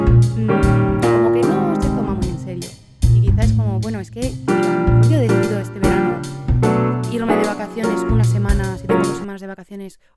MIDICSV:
0, 0, Header, 1, 4, 480
1, 0, Start_track
1, 0, Tempo, 400534
1, 1697, Time_signature, 4, 2, 24, 8
1, 11079, End_track
2, 0, Start_track
2, 0, Title_t, "Grand piano"
2, 0, Program_c, 0, 0
2, 581, Note_on_c, 0, 51, 57
2, 581, Note_on_c, 0, 55, 49
2, 585, Note_on_c, 0, 58, 55
2, 586, Note_on_c, 0, 61, 50
2, 592, Note_on_c, 0, 67, 66
2, 1190, Note_off_c, 0, 51, 0
2, 1190, Note_off_c, 0, 55, 0
2, 1192, Note_off_c, 0, 58, 0
2, 1193, Note_off_c, 0, 61, 0
2, 1196, Note_off_c, 0, 67, 0
2, 1707, Note_on_c, 0, 51, 49
2, 1708, Note_on_c, 0, 55, 42
2, 1711, Note_on_c, 0, 60, 42
2, 1713, Note_on_c, 0, 56, 40
2, 1713, Note_on_c, 0, 67, 47
2, 2429, Note_off_c, 0, 51, 0
2, 2430, Note_off_c, 0, 55, 0
2, 2432, Note_off_c, 0, 56, 0
2, 2432, Note_off_c, 0, 60, 0
2, 2433, Note_off_c, 0, 67, 0
2, 5365, Note_on_c, 0, 55, 54
2, 5367, Note_on_c, 0, 53, 59
2, 5369, Note_on_c, 0, 62, 51
2, 5370, Note_on_c, 0, 58, 51
2, 5375, Note_on_c, 0, 67, 63
2, 5982, Note_off_c, 0, 55, 0
2, 5983, Note_off_c, 0, 53, 0
2, 5984, Note_off_c, 0, 62, 0
2, 5985, Note_off_c, 0, 58, 0
2, 5987, Note_off_c, 0, 67, 0
2, 6334, Note_on_c, 0, 53, 57
2, 6337, Note_on_c, 0, 55, 47
2, 6341, Note_on_c, 0, 62, 55
2, 6342, Note_on_c, 0, 58, 53
2, 6342, Note_on_c, 0, 67, 61
2, 6484, Note_off_c, 0, 53, 0
2, 6485, Note_off_c, 0, 55, 0
2, 6487, Note_off_c, 0, 62, 0
2, 6488, Note_off_c, 0, 58, 0
2, 6488, Note_off_c, 0, 67, 0
2, 6982, Note_on_c, 0, 55, 53
2, 6983, Note_on_c, 0, 53, 56
2, 6990, Note_on_c, 0, 58, 54
2, 6992, Note_on_c, 0, 62, 51
2, 6995, Note_on_c, 0, 67, 62
2, 7258, Note_off_c, 0, 55, 0
2, 7259, Note_off_c, 0, 53, 0
2, 7262, Note_off_c, 0, 58, 0
2, 7263, Note_off_c, 0, 62, 0
2, 7264, Note_off_c, 0, 67, 0
2, 7938, Note_on_c, 0, 54, 61
2, 7942, Note_on_c, 0, 57, 54
2, 7942, Note_on_c, 0, 59, 52
2, 7947, Note_on_c, 0, 62, 50
2, 7948, Note_on_c, 0, 69, 65
2, 8216, Note_off_c, 0, 54, 0
2, 8218, Note_off_c, 0, 57, 0
2, 8218, Note_off_c, 0, 59, 0
2, 8221, Note_off_c, 0, 62, 0
2, 8221, Note_off_c, 0, 69, 0
2, 8728, Note_on_c, 0, 54, 61
2, 8730, Note_on_c, 0, 59, 51
2, 8732, Note_on_c, 0, 62, 58
2, 8737, Note_on_c, 0, 64, 53
2, 8743, Note_on_c, 0, 68, 69
2, 8881, Note_off_c, 0, 54, 0
2, 8882, Note_off_c, 0, 59, 0
2, 8883, Note_off_c, 0, 62, 0
2, 8885, Note_off_c, 0, 64, 0
2, 8888, Note_off_c, 0, 68, 0
2, 9383, Note_on_c, 0, 58, 41
2, 9384, Note_on_c, 0, 54, 49
2, 9389, Note_on_c, 0, 61, 38
2, 9389, Note_on_c, 0, 65, 40
2, 9394, Note_on_c, 0, 70, 47
2, 9658, Note_off_c, 0, 58, 0
2, 9659, Note_off_c, 0, 54, 0
2, 9662, Note_off_c, 0, 61, 0
2, 9662, Note_off_c, 0, 65, 0
2, 9664, Note_off_c, 0, 70, 0
2, 10654, Note_on_c, 0, 54, 60
2, 10656, Note_on_c, 0, 58, 53
2, 10661, Note_on_c, 0, 61, 55
2, 10665, Note_on_c, 0, 65, 53
2, 10665, Note_on_c, 0, 70, 60
2, 10804, Note_off_c, 0, 54, 0
2, 10805, Note_off_c, 0, 58, 0
2, 10807, Note_off_c, 0, 61, 0
2, 10809, Note_off_c, 0, 65, 0
2, 10809, Note_off_c, 0, 70, 0
2, 11079, End_track
3, 0, Start_track
3, 0, Title_t, "Upright bass"
3, 0, Program_c, 1, 32
3, 79, Note_on_c, 1, 46, 94
3, 183, Note_off_c, 1, 46, 0
3, 750, Note_on_c, 1, 46, 68
3, 1044, Note_off_c, 1, 46, 0
3, 1054, Note_on_c, 1, 43, 44
3, 1230, Note_off_c, 1, 43, 0
3, 1230, Note_on_c, 1, 46, 71
3, 1704, Note_off_c, 1, 46, 0
3, 2185, Note_on_c, 1, 48, 88
3, 2479, Note_off_c, 1, 48, 0
3, 2486, Note_on_c, 1, 44, 40
3, 2652, Note_off_c, 1, 44, 0
3, 2658, Note_on_c, 1, 48, 84
3, 3104, Note_off_c, 1, 48, 0
3, 3631, Note_on_c, 1, 46, 80
3, 3915, Note_off_c, 1, 46, 0
3, 3922, Note_on_c, 1, 43, 79
3, 4090, Note_off_c, 1, 43, 0
3, 4100, Note_on_c, 1, 45, 78
3, 4545, Note_off_c, 1, 45, 0
3, 5059, Note_on_c, 1, 48, 66
3, 5800, Note_off_c, 1, 48, 0
3, 5836, Note_on_c, 1, 46, 82
3, 6446, Note_off_c, 1, 46, 0
3, 6989, Note_on_c, 1, 49, 79
3, 7725, Note_off_c, 1, 49, 0
3, 7769, Note_on_c, 1, 47, 90
3, 8373, Note_off_c, 1, 47, 0
3, 9694, Note_on_c, 1, 46, 79
3, 10137, Note_off_c, 1, 46, 0
3, 10170, Note_on_c, 1, 49, 98
3, 10774, Note_off_c, 1, 49, 0
3, 11079, End_track
4, 0, Start_track
4, 0, Title_t, "Drums"
4, 263, Note_on_c, 9, 42, 43
4, 383, Note_off_c, 9, 42, 0
4, 749, Note_on_c, 9, 42, 38
4, 868, Note_off_c, 9, 42, 0
4, 1223, Note_on_c, 9, 42, 44
4, 1343, Note_off_c, 9, 42, 0
4, 1705, Note_on_c, 9, 42, 42
4, 1825, Note_off_c, 9, 42, 0
4, 2180, Note_on_c, 9, 42, 43
4, 2299, Note_off_c, 9, 42, 0
4, 2659, Note_on_c, 9, 42, 41
4, 2779, Note_off_c, 9, 42, 0
4, 3133, Note_on_c, 9, 42, 48
4, 3253, Note_off_c, 9, 42, 0
4, 3617, Note_on_c, 9, 42, 39
4, 3737, Note_off_c, 9, 42, 0
4, 4094, Note_on_c, 9, 42, 43
4, 4214, Note_off_c, 9, 42, 0
4, 4581, Note_on_c, 9, 42, 38
4, 4701, Note_off_c, 9, 42, 0
4, 5056, Note_on_c, 9, 42, 49
4, 5175, Note_off_c, 9, 42, 0
4, 5371, Note_on_c, 9, 42, 36
4, 5490, Note_off_c, 9, 42, 0
4, 5542, Note_on_c, 9, 42, 37
4, 5661, Note_off_c, 9, 42, 0
4, 6025, Note_on_c, 9, 42, 41
4, 6145, Note_off_c, 9, 42, 0
4, 6335, Note_on_c, 9, 42, 38
4, 6455, Note_off_c, 9, 42, 0
4, 6505, Note_on_c, 9, 42, 42
4, 6624, Note_off_c, 9, 42, 0
4, 6993, Note_on_c, 9, 42, 51
4, 7112, Note_off_c, 9, 42, 0
4, 7469, Note_on_c, 9, 42, 39
4, 7589, Note_off_c, 9, 42, 0
4, 7945, Note_on_c, 9, 42, 44
4, 8065, Note_off_c, 9, 42, 0
4, 8427, Note_on_c, 9, 42, 36
4, 8547, Note_off_c, 9, 42, 0
4, 8910, Note_on_c, 9, 42, 49
4, 9029, Note_off_c, 9, 42, 0
4, 9386, Note_on_c, 9, 42, 40
4, 9505, Note_off_c, 9, 42, 0
4, 9866, Note_on_c, 9, 42, 43
4, 9986, Note_off_c, 9, 42, 0
4, 10173, Note_on_c, 9, 42, 39
4, 10293, Note_off_c, 9, 42, 0
4, 10346, Note_on_c, 9, 42, 37
4, 10466, Note_off_c, 9, 42, 0
4, 10827, Note_on_c, 9, 42, 54
4, 10947, Note_off_c, 9, 42, 0
4, 11079, End_track
0, 0, End_of_file